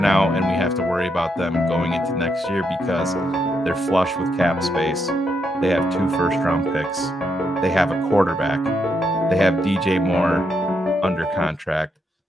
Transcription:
0.05 E2 E5
0.23 B4
0.29 B2
0.42 E5 G#5
0.54 B3
0.61 B2
0.80 E5
0.99 B4
1.17 E5 G#5
1.36 B2
1.54 E2 E5
1.73 B4
1.78 B2
1.91 E5 G#5
2.03 B3
2.08 B2
2.26 E5
2.44 B4
2.62 E5 G#5
2.80 B2
2.98 F#2 C#5
3.16 A4
3.22 C#3
3.34 C#5 A5
3.46 A3
3.52 C#3
3.70 C#4 C#5
3.88 A4
4.04 C#5 A5
4.16 C#4
4.23 C#3
4.40 F2 C#5
4.57 B4
4.63 F3
4.74 C#5 G#5
4.86 B3
4.91 F3
5.08 C#4 C#5
5.27 B4
5.43 C#5 G#5
5.55 C#4
5.61 F3
5.78 F#2 C#5
5.95 A4
6.01 C#3
6.13 C#5 A5
6.26 A3
6.32 C#3
6.49 C#4 C#5
6.66 A4
6.84 C#5 A5
6.97 C#4
7.03 C#3
7.21 F#2 C#5
7.40 A4
7.44 C#3
7.56 C#5 A5
7.69 A3
7.75 C#3
7.92 C#4 C#5
8.10 A4
8.29 C#5 A5
8.41 C#4
8.47 C#3
8.66 A2 C#5
8.84 A4
8.91 E3
9.02 C#5 A5
9.14 A3
9.21 E3
9.39 C#4 C#5
9.58 A4
9.76 C#5 A5
9.88 C#4
9.95 E3
10.13 F#2 D5
10.31 A4
10.37 F#3
10.50 D5 A5
10.62 A3
10.68 F#3
10.86 D4 D5
11.04 A4
11.22 D5 A5
11.35 D4
11.41 F#3

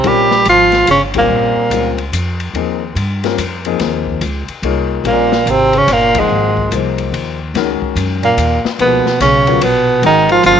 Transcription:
0.04 A#1 G3 C4 C#4 F4 G4 A#4, ride
0.31 snare
0.45 G#1 F3 F4, hi-hat pedal, ride
0.72 snare, ride
0.87 G1 C#3 C#4, hi-hat pedal, ride
1.14 A#2 G3 C4 C#4 F4 A#4, kick, ride
1.18 A#3
1.30 A#1
1.56 muted upright bass stroke
1.70 C#2 G3 C4 C#4 F4 A#4, hi-hat pedal, ride
1.98 ride
2.12 F2, hi-hat pedal, ride
2.40 ride
2.54 D#2 F3 A#3 C4 D#4 G#4, ride
2.95 G2, hi-hat pedal, ride
3.24 G3 C4 C#4 F4 A#4, snare, ride
3.38 F2, hi-hat pedal, ride
3.65 F3 A#3 C4 D#4 G#4, ride
3.80 D#2, snare, ride
4.07 kick
4.21 C#2, hi-hat pedal, ride
4.48 muted upright bass stroke, ride
4.62 C2 A#3 D#4 F4 G#4 C#5, ride
5.04 A#1 A#2 G3 A#3 C4 C#4 F4 A#4, ride
5.32 snare
5.46 G#1 C3, hi-hat pedal, ride
5.50 C4
5.73 C#3, ride
5.78 C#4
5.87 G1 A#2, hi-hat pedal, ride
5.92 A#3
6.15 G#2 F3 A#3 D#4 G#4 D#5, kick, ride
6.20 G#3
6.29 G#1
6.57 kick
6.71 C2 F3 A#3 D#4 G#4 C5, hi-hat pedal, ride
6.98 ride
7.12 D#2, ride
7.54 C#2 D#3 G#3 C#4 F#4 A#4, snare, ride
7.82 muted upright bass stroke, kick
7.96 F#2, hi-hat pedal, ride
8.23 A#2 A#3, ride
8.37 D#2, hi-hat pedal, ride
8.65 muted upright bass stroke, snare
8.79 C#2 B2 F3 A#3 B3 D#4 G#4 B4, ride
9.05 muted upright bass stroke, snare
9.20 B1 C#3 C#4, snare, hi-hat pedal, ride
9.47 F#3 B3 F4 A#4 C#5, kick, ride
9.61 A#1 B2 B3, ride
10.02 G#1 D#3 G#3 C#4 D#4 F#4 A#4, ride
10.29 F3 F4, ride
10.43 F#1 F3 F4, hi-hat pedal, ride

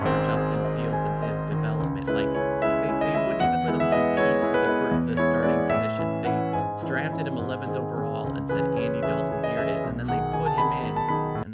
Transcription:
0.01 G#1 G#2
0.06 C4
0.36 G#4
0.65 D#5
0.93 G#5
1.23 D#5
1.52 D#3
1.80 C#2
2.07 G#3 C#4 E4 B4
2.35 G#3 C#4 E4 C#5
2.62 G#3 C#4 E4 E5
2.88 G#3 C#4 E4
3.01 D#5
3.15 G#3 C#4 E4 E5
3.40 E2 F#5
3.67 G#3 B3 E4
3.80 E5
3.92 G#3 B3 E4 D#5
4.17 G#3 B3 E4 C#5
4.42 G#3 B3 E4
4.54 B4
4.66 G#3 B3 E4 B4
4.91 E2
5.17 G#3 B3 E4 C#5
5.43 G#3 B3 E4 D5
5.70 A2 E5
5.98 E3 C#4 E4
6.25 E3 C#4 E4 F#5
6.53 G#2 G#5
6.82 E3 C#4 E4
7.11 E3 C#4 E4
7.39 G#2
7.67 D#3 C4 G#4
7.96 D#3 C4 G#4
8.24 C#2
8.49 E3 C#4 G#4 B4
8.77 E3 C#4 G#4 C#5
9.03 E3 C#4 G#4 E5
9.31 E3 C#4 G#4
9.44 D#5
9.57 E3 C#4 G#4 E5
9.84 B1
10.08 D#3 D#4 G#4 F#5
10.33 D#3 D#4 G#4 G#5
10.46 A5
10.58 D#3 D#4 G#4 B5
10.83 D#3 D#4 G#4
10.96 A5
11.08 D#3 D#4 G#4 B5
11.35 A2

